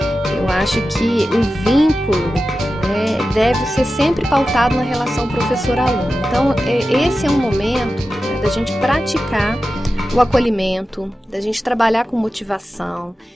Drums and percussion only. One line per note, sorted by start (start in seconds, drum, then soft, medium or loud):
0.01 kick medium
0.01 shekere medium
0.25 cross-stick medium
0.25 closed hi-hat soft
0.25 low conga medium
0.25 low agogo medium
0.25 shekere loud
0.38 high conga medium
0.48 kick medium
0.48 shekere medium
0.60 cross-stick medium
0.60 low agogo medium
0.72 closed hi-hat soft
0.72 high conga medium
0.72 low conga medium
0.72 shekere medium
0.85 high conga medium
0.95 kick medium
0.95 cross-stick medium
0.95 low agogo medium
0.95 shekere medium
1.19 closed hi-hat soft
1.19 shekere medium
1.31 cross-stick medium
1.31 low agogo medium
1.31 shekere soft
1.42 kick medium
1.42 shekere medium
1.55 high conga medium
1.66 cross-stick medium
1.66 closed hi-hat soft
1.66 low conga medium
1.66 low agogo medium
1.66 shekere medium
1.78 shekere soft
1.89 kick medium
1.89 shekere medium
2.13 cross-stick medium
2.13 closed hi-hat soft
2.13 low conga medium
2.13 low agogo medium
2.13 shekere medium
2.25 high conga medium
2.36 kick medium
2.36 shekere medium
2.49 cross-stick medium
2.49 low agogo medium
2.60 closed hi-hat soft
2.60 high conga medium
2.60 low conga medium
2.60 shekere loud
2.73 high conga medium
2.83 kick medium
2.83 cross-stick medium
2.83 low agogo medium
2.83 shekere medium
3.07 closed hi-hat medium
3.20 cross-stick medium
3.20 low agogo medium
3.20 shekere soft
3.31 kick medium
3.31 shekere medium
3.43 high conga medium
3.53 closed hi-hat medium
3.53 low conga medium
3.53 low agogo medium
3.53 shekere medium
3.66 high conga medium
3.66 shekere soft
3.77 kick medium
3.77 shekere medium
4.00 cross-stick medium
4.00 closed hi-hat medium
4.00 low conga medium
4.00 low agogo medium
4.00 shekere loud
4.13 high conga medium
4.24 kick medium
4.24 shekere medium
4.37 cross-stick medium
4.37 low agogo medium
4.48 closed hi-hat soft
4.48 high conga medium
4.48 low conga medium
4.48 shekere medium
4.60 high conga medium
4.71 kick medium
4.71 cross-stick medium
4.71 low agogo medium
4.71 shekere medium
4.94 closed hi-hat soft
4.94 shekere medium
5.06 cross-stick medium
5.06 low agogo medium
5.06 shekere soft
5.17 kick medium
5.17 shekere medium
5.30 high conga medium
5.40 cross-stick medium
5.40 closed hi-hat soft
5.40 low conga medium
5.40 low agogo medium
5.40 shekere medium
5.54 high conga medium
5.54 shekere soft
5.64 kick medium
5.64 shekere medium
5.87 kick medium
5.87 cross-stick medium
5.87 closed hi-hat soft
5.87 low conga medium
5.87 low agogo medium
5.87 shekere medium
6.00 high conga medium
6.00 shekere soft
6.11 kick medium
6.11 shekere medium
6.24 cross-stick medium
6.24 low agogo medium
6.34 closed hi-hat soft
6.34 high conga medium
6.34 low conga medium
6.34 shekere medium
6.47 high conga medium
6.47 shekere soft
6.58 kick medium
6.58 cross-stick medium
6.58 low conga medium
6.58 low agogo medium
6.58 shekere medium
6.81 closed hi-hat medium
6.81 shekere medium
6.94 cross-stick medium
6.94 low agogo medium
6.94 shekere soft
7.04 kick medium
7.04 shekere medium
7.18 high conga medium
7.28 closed hi-hat medium
7.28 low conga medium
7.28 low agogo medium
7.28 shekere medium
7.42 high conga medium
7.42 shekere soft
7.52 kick medium
7.52 shekere medium
7.65 high conga soft
7.65 shekere soft
7.74 cross-stick medium
7.74 closed hi-hat soft
7.74 high conga medium
7.74 low conga soft
7.74 low agogo medium
7.74 shekere medium
7.89 high conga medium
7.89 shekere soft
7.99 kick medium
7.99 shekere medium
8.10 cross-stick medium
8.10 low agogo medium
8.23 closed hi-hat soft
8.23 shekere medium
8.36 shekere soft
8.45 kick medium
8.45 cross-stick medium
8.45 high conga medium
8.45 low agogo medium
8.45 shekere medium
8.69 closed hi-hat soft
8.69 shekere medium
8.81 cross-stick medium
8.81 low agogo medium
8.81 shekere soft
8.93 kick medium
8.93 shekere medium
9.16 cross-stick medium
9.16 closed hi-hat soft
9.16 low conga medium
9.16 low agogo medium
9.16 shekere medium
9.40 kick medium
9.40 shekere medium
9.52 high conga medium
9.52 shekere soft
9.63 cross-stick medium
9.63 closed hi-hat soft
9.63 high conga medium
9.63 low conga medium
9.63 low agogo medium
9.63 shekere medium
9.76 high conga medium
9.76 shekere soft
9.86 kick medium
9.86 shekere medium
9.99 cross-stick medium
9.99 high conga medium
9.99 low agogo medium
10.10 closed hi-hat soft
10.10 low conga medium
10.10 shekere medium
10.22 shekere soft
10.33 kick medium
10.33 cross-stick medium
10.33 high conga medium
10.33 low agogo medium
10.33 shekere medium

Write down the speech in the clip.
Eu acho que o vínculo né, deve ser sempre pautado na relação professor-aluno. Então, é, esse é um momento né, da gente praticar o acolhimento, da gente trabalhar com motivação,